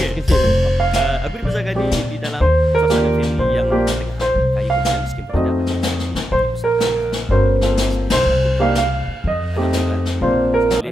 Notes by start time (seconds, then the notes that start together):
Already playing: F1 C5
0.27 E1 C5, kick, ride
0.44 F1, brush sweep
0.80 F5
0.93 F5, snare, hi-hat pedal
1.26 muted upright bass stroke
1.43 A#1 D5, brush sweep, kick
1.75 G#3 C4 D4 G4
1.91 A#2, snare, hi-hat pedal
2.24 snare
2.40 D#2 C5, brush sweep, kick
2.75 A#4
2.90 A#3 D4 F4 G4, snare, hi-hat pedal
3.22 snare
3.38 A#1 C5, brush sweep, kick
3.70 A#3 D4 F4 G4
3.87 snare, hi-hat pedal
4.19 C5, snare
4.35 C2, brush sweep, kick
4.70 F5
4.85 F5, snare, hi-hat pedal
5.17 muted upright bass stroke
5.29 F2 D5
5.33 A3 C4 D#4 F#4 D#5, brush sweep, kick
5.67 snare
5.83 snare, hi-hat pedal
5.99 snare
6.15 A1, snare
6.31 A#1 C5, brush sweep, kick
6.64 A#4
6.80 snare, hi-hat pedal
7.12 snare
7.29 G1 B3 C#4 F#4 A#4 C5, brush sweep, kick
7.61 A#3 C4 F4 A4, snare
7.77 snare, hi-hat pedal
8.10 B1 C5, snare, ride
8.26 C2, brush sweep
8.59 A#3 D4 D#4 G4 F5
8.75 F5, snare, hi-hat pedal
9.07 muted upright bass stroke
9.24 F2 D#5, brush sweep, kick
9.56 A3 C4 D#4 G4
9.73 snare, hi-hat pedal
10.06 snare
10.21 A#1 A#3 C4 D4 F4 C5, brush sweep, kick
10.54 A#4
10.70 snare, hi-hat pedal